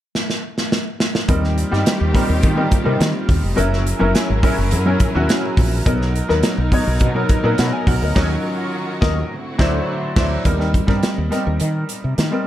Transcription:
0.15 snare
0.30 snare
0.58 snare
0.72 snare
1.00 snare
1.15 snare
1.28 fretless electric bass D#2, string section D#3 A#3 C4 F4 G4, grand piano G3 C4 D#4 A#4, kick, closed hi-hat
1.44 snare
1.58 closed hi-hat
1.71 fretless electric bass G2, grand piano G3 C4 D#4 G4, snare
1.86 snare, closed hi-hat
2.01 fretless electric bass D#2
2.14 grand piano G3 C4 D#4 A#4, kick, snare, open hi-hat
2.29 fretless electric bass D#2
2.43 fretless electric bass D#3, kick, closed hi-hat
2.56 grand piano G3 C4 D#4 A#4
2.71 kick, closed hi-hat
2.84 fretless electric bass C3, grand piano G3 C4 D#4 A#4
3.00 fretless electric bass D#3, snare, closed hi-hat
3.29 fretless electric bass D#2, kick, open hi-hat
3.43 fretless electric bass F1
3.56 fretless electric bass F#1, grand piano F#3 C#4 E4 A#4, string section F#3 C#4 E4 G#4 A#4, closed hi-hat
3.73 snare
3.86 closed hi-hat
3.99 fretless electric bass F#1, grand piano F#3 C#4 E4 A#4
4.15 snare, closed hi-hat
4.30 fretless electric bass G#1
4.43 grand piano F#3 C#4 E4 A#4, kick, open hi-hat
4.58 fretless electric bass F#1
4.71 fretless electric bass F#2, closed hi-hat
4.85 grand piano F#3 C#4 E4 A#4
5.00 kick, closed hi-hat
5.14 fretless electric bass D#2, grand piano F#3 C#4 E4 F#4
5.29 snare, closed hi-hat
5.57 fretless electric bass A#1, kick, open hi-hat
5.86 fretless electric bass B1, grand piano F#3 B3 D#4 A#4, string section B3 D#4 A#4, kick, closed hi-hat
6.02 snare
6.15 closed hi-hat
6.28 fretless electric bass D#2, grand piano F#3 B3 D#4 A#4, snare
6.43 snare, closed hi-hat
6.58 fretless electric bass B1
6.72 grand piano F#3 B3 D#4 C#5, kick, open hi-hat
6.87 fretless electric bass B1
7.00 fretless electric bass B2, kick, closed hi-hat
7.15 grand piano F#3 B3 D#4 A#4
7.29 kick, closed hi-hat
7.44 fretless electric bass A#2, grand piano F#3 B3 D#4 A#4
7.58 fretless electric bass B2, grand piano F#5 B5, snare, closed hi-hat
7.73 grand piano D#5 G#5
7.87 fretless electric bass B1, grand piano C#5 F#5, kick, open hi-hat
8.02 fretless electric bass D2, grand piano A#4 D#5
8.15 fretless electric bass D#2, string section D#3 C#4 F4 F#4, grand piano F#3 C#4 D#4 A#4, kick, snare, crash
9.01 fretless electric bass D#2, grand piano A#4 D#5, kick, snare
9.30 string section D3 A3 C4 E4 F#4
9.58 fretless electric bass D2, grand piano F#3 D4 E4 C5, kick, snare
10.16 fretless electric bass D2, grand piano E3 D4 E4 C5, kick, snare, crash
10.22 grand piano F#3
10.45 fretless electric bass D#2, grand piano G3 C4 D#4 A#4, kick, closed hi-hat
10.58 grand piano G3 C4 D#4 A#4, snare
10.74 kick, closed hi-hat
10.87 fretless electric bass G2, grand piano G3 C4 D#4 A#4, kick, snare
11.03 snare, closed hi-hat
11.18 fretless electric bass D#2
11.31 grand piano G3 C4 D#4 A#4, snare, closed hi-hat
11.47 fretless electric bass D#2
11.60 fretless electric bass D#3, closed hi-hat
11.89 closed hi-hat
12.04 fretless electric bass C3
12.18 fretless electric bass D#3, snare, closed hi-hat
12.31 grand piano G3 C4 D#4 A#4

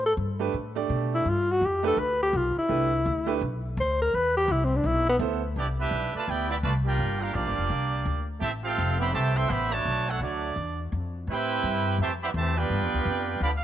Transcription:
Already playing: upright bass A2
0.06 tenor saxophone A4
0.17 upright bass G2
0.39 grand piano A3 D4 G4 B4
0.54 upright bass A2
0.75 grand piano A3 D4 G4 D5
0.89 upright bass B2
1.15 tenor saxophone E4
1.25 upright bass G2
1.29 tenor saxophone F4
1.51 tenor saxophone F#4
1.61 upright bass F2, tenor saxophone G4
1.83 grand piano A3 D4 G4 B4
1.87 tenor saxophone A4
1.97 upright bass D2, tenor saxophone B4
2.23 tenor saxophone G4
2.33 upright bass B1, tenor saxophone F4
2.56 tenor saxophone E4, muted upright bass stroke
2.69 upright bass C2, grand piano A3 D4 G4 B4
3.06 upright bass D2
3.26 grand piano A3 D4 G4 B4
3.41 upright bass B1
3.77 upright bass D2, tenor saxophone C5
4.02 tenor saxophone A#4
4.13 upright bass E2, tenor saxophone B4
4.37 tenor saxophone G4
4.48 upright bass C2, tenor saxophone E4
4.64 tenor saxophone C4
4.76 tenor saxophone D4
4.84 upright bass B1, tenor saxophone E4
5.09 tenor saxophone B3
5.19 upright bass D2, grand piano B3 E4 A4 C5
5.56 upright bass C2, trombone section G3 B3 D4, trumpet section B3 E4 G4 D5
5.78 trombone section G3 B3 E4, trumpet section D4 G4 B4 E5
5.91 upright bass B1
6.13 trombone section A3, trumpet section F4 B4 D5 A5, muted upright bass stroke
6.28 upright bass D2, trombone section B3 E4 G4, trumpet section E4 B4 D5 G5
6.48 trombone section E3 G3 B3, trumpet section G4 D5 E5 B5
6.63 upright bass C2, trombone section A3, trumpet section F4 B4 D5 A5
6.83 trombone section A#3 D4 G4, trumpet section F4 A#4 D5
6.87 trumpet section G5
6.99 upright bass G1
7.18 trombone section A#3 D4 F4, trumpet section G4 A#4 F5
7.22 trumpet section D4
7.32 upright bass A#1, trombone section F3 A#3 D4, trumpet section A#3 F4 G4 D5
7.47 upright bass G1
7.58 upright bass F1
7.70 upright bass C2
8.05 upright bass D2
8.39 upright bass A1, trombone section A3 C4 E4, trumpet section C4 G4 A4 E5
8.63 trombone section A3 C4 F4, trumpet section C4 G4 A4 F5
8.78 upright bass F1
8.97 trombone section B3, trumpet section G4 C5 E5 B5
9.10 trombone section C3 E3 A3
9.14 upright bass C2, trumpet section G4 C5 E5 A5
9.34 trombone section E3 A3 C4, trumpet section A4 E5 G5 C6
9.49 upright bass A1, trombone section B3, trumpet section G4 C5 E5 B5
9.71 trombone section D3 F#3 A3, trumpet section F#4 C#5 D5 A5
9.85 upright bass B1
10.06 trombone section A3 D4 F#4, trumpet section D4 A4 C#5 F#5
10.20 upright bass D2, trombone section F#3 A3 D4, trumpet section A3 F#4 C#5 D5
10.56 upright bass E2
10.92 upright bass F2
11.27 upright bass A2, trombone section C4 E4 G4, trumpet section E4 B4 C5 G5
11.63 upright bass G2
11.98 upright bass F2, trombone section C3 E3 A3
12.02 trumpet section G4 C5 E5 A5
12.23 trombone section E3 G3 B3, trumpet section G4 C5 E5 B5
12.34 upright bass E2, trombone section C3 E3 A3, trumpet section G4 C5 E5 A5
12.58 trombone section B3 D4 G4, trumpet section F4 B4 D5 G5
12.70 upright bass G2
12.82 upright bass F2
12.94 upright bass D2
13.05 upright bass F2
13.40 upright bass D2, trombone section D3 F3 B3, trumpet section G4 D5 F5 B5
13.57 trumpet section F5

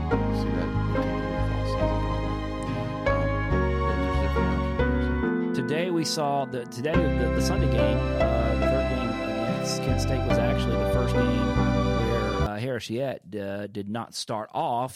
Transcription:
Already playing: steel-string acoustic guitar F#3 A#3 C#4 F#4 G#4, felt piano F#4 F#5, string section G#4
0.11 fingered electric bass G#1, steel-string acoustic guitar G#2 D#3 G#3 C4 D#4 G#4, felt piano D#3 G#3 A#3 C4 A#4, string section D#5 C6
0.53 steel-string acoustic guitar G#3 C4 D#4 G#4
0.74 fingered electric bass G#1
0.95 steel-string acoustic guitar G#2 D#3 G#3 C4 D#4 G#4, felt piano C4 C5
1.38 fingered electric bass G#1, steel-string acoustic guitar G#3 C4 D#4 G#4
1.79 fingered electric bass G#1, steel-string acoustic guitar G#3 C4 D#4 G#4, felt piano D#4 D#5
2.23 steel-string acoustic guitar G#3 C4 D#4 G#4
2.65 steel-string acoustic guitar G#2 D#3 G#3 C4 D#4 G#4
3.06 fingered electric bass G#1, felt piano C#4 C#5
3.50 fingered electric bass C#2, steel-string acoustic guitar C#3 F#3 C#4 F#4 A#4, felt piano F#3 A#3 C#4, string section C#5 F#5 A#5 C#6
3.93 steel-string acoustic guitar C#4 F#4 A#4
4.14 fingered electric bass C#2
4.35 steel-string acoustic guitar C#3 F#3 C#4 F#4 A#4, felt piano A#3 A#4
4.78 fingered electric bass C#2, felt piano B3 B4, steel-string acoustic guitar C#4 F#4 A#4
5.22 felt piano F3 A3 B3
6.94 fingered electric bass C2, steel-string acoustic guitar C3 E3 G3 C4 E4 C5, felt piano C4 C5, string section C5 E5 G5 E6
7.36 steel-string acoustic guitar C3 E3 G3 C4 E4 C5
7.58 fingered electric bass C2
7.78 felt piano D4 D5
8.20 fingered electric bass C2, felt piano G3 C4 E4 E5, steel-string acoustic guitar G3 C4 E4 C5
8.62 steel-string acoustic guitar G3 C4 E4 C5, felt piano E4 E5
9.05 fingered electric bass G1, steel-string acoustic guitar G3 C4 E4 C5
9.47 steel-string acoustic guitar C3 E3 G3 C4 E4 C5
9.88 fingered electric bass F#1, steel-string acoustic guitar G3 C4 E4 C5
10.30 fingered electric bass B1, felt piano G3 B3 D4 D5, steel-string acoustic guitar B3 D4 G4 B4, string section B4 D5 D6
10.71 steel-string acoustic guitar B3 D4 G4 B4
10.93 fingered electric bass B1
11.14 felt piano B3 B4
11.55 fingered electric bass B1, felt piano G3 B3 D4, steel-string acoustic guitar D4 G4 B4
11.98 steel-string acoustic guitar B3 D4 G4 B4
12.38 fingered electric bass D2, steel-string acoustic guitar D4 G4 B4

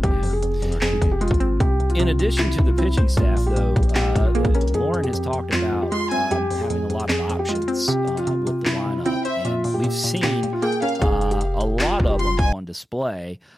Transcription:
Already playing: synth pluck G#3 C4
0.03 808-style bass F1, synth pluck F2, felt piano G4, kick, closed hi-hat
0.23 synth pluck F2, open hi-hat
0.33 felt piano G#4
0.42 synth pluck F2, closed hi-hat
0.62 synth pluck F2, closed hi-hat
0.72 closed hi-hat
0.81 synth pluck F2, felt piano G#4, snare, clap, closed hi-hat
1.01 808-style bass F1, synth pluck F2, kick, closed hi-hat
1.11 felt piano G4
1.21 synth pluck G#3, felt piano F4, closed hi-hat
1.28 808-style bass G#1, kick, closed hi-hat
1.34 closed hi-hat
1.40 synth pluck C4, closed hi-hat
1.60 808-style bass C2, synth pluck C3, felt piano G4, kick, closed hi-hat
1.80 synth pluck C3, closed hi-hat
1.90 felt piano F4, closed hi-hat
1.99 synth pluck C3, closed hi-hat
2.19 synth pluck C3, closed hi-hat
2.38 synth pluck C3, felt piano E4, snare, clap, closed hi-hat
2.58 808-style bass C2, synth pluck C3, kick
2.68 felt piano F4
2.78 synth pluck C4, felt piano E4, closed hi-hat
2.97 808-style bass C2, synth pluck C5, kick, closed hi-hat
3.17 808-style bass A#1, synth pluck A#2, felt piano F4, kick, closed hi-hat
3.37 synth pluck A#2, open hi-hat
3.46 felt piano G4
3.56 synth pluck A#2, closed hi-hat
3.76 808-style bass A#1, synth pluck A#2, kick, closed hi-hat
3.83 closed hi-hat
3.89 closed hi-hat
3.95 synth pluck A#2, felt piano G4, snare, clap, closed hi-hat
4.15 808-style bass A#1, synth pluck A#2, kick, closed hi-hat
4.25 felt piano F4
4.35 synth pluck A#3, felt piano G#4, closed hi-hat
4.45 808-style bass A#1, kick, closed hi-hat
4.54 synth pluck C#4, felt piano A#4, closed hi-hat
4.61 808-style bass C2, closed hi-hat
4.68 closed hi-hat
4.74 synth pluck F2, felt piano G#4, closed hi-hat
4.94 synth pluck F2, closed hi-hat
5.04 felt piano G4, closed hi-hat
5.13 synth pluck F2, closed hi-hat
5.33 synth pluck F2, closed hi-hat
5.52 synth pluck F2, felt piano F4, snare, clap, closed hi-hat
5.72 synth pluck F2
5.82 felt piano G4
5.92 synth pluck G#3, felt piano F4, violin section C6, closed hi-hat
6.11 synth pluck C4, violin section G#5, closed hi-hat
6.31 synth pluck F2, felt piano G4, closed hi-hat
6.51 synth pluck F2, open hi-hat
6.61 felt piano G#4
6.70 synth pluck F2, closed hi-hat
6.90 synth pluck F2, closed hi-hat
7.00 closed hi-hat
7.09 synth pluck F2, felt piano G#4, snare, clap, closed hi-hat
7.29 synth pluck F2, closed hi-hat
7.39 felt piano G4
7.49 synth pluck G#3, felt piano F4, closed hi-hat
7.55 closed hi-hat
7.62 closed hi-hat
7.68 synth pluck C4, closed hi-hat
7.88 synth pluck C3, felt piano G4, closed hi-hat
8.07 synth pluck C3, closed hi-hat
8.17 felt piano F4, closed hi-hat
8.27 synth pluck C3, closed hi-hat
8.47 synth pluck C3, closed hi-hat
8.66 synth pluck C3, felt piano E4, snare, clap, closed hi-hat
8.86 synth pluck C3
8.96 felt piano F4
9.06 synth pluck C4, felt piano E4, violin section G5, closed hi-hat
9.25 synth pluck C5, violin section E5, closed hi-hat
9.45 synth pluck A#2, felt piano F4, closed hi-hat
9.64 synth pluck A#2, open hi-hat
9.74 felt piano G4
9.84 synth pluck A#2, closed hi-hat
10.04 synth pluck A#2, closed hi-hat
10.10 closed hi-hat
10.17 closed hi-hat
10.22 synth pluck A#2, felt piano G4, snare, clap, closed hi-hat
10.43 synth pluck A#2, closed hi-hat
10.53 felt piano F4
10.62 synth pluck A#3, felt piano G#4, violin section G5, closed hi-hat
10.72 closed hi-hat
10.82 synth pluck C#4, felt piano A#4, violin section F5, closed hi-hat
10.88 closed hi-hat
10.95 closed hi-hat
11.02 808-style bass F1, felt piano G#4, kick, closed hi-hat
11.21 closed hi-hat
11.31 felt piano G4, closed hi-hat
11.41 closed hi-hat
11.61 closed hi-hat
11.79 felt piano F4, snare, clap, closed hi-hat
12.00 808-style bass F1, kick
12.10 felt piano G4
12.19 felt piano F4, violin section C6, closed hi-hat
12.39 808-style bass F1, violin section G#5, kick, closed hi-hat

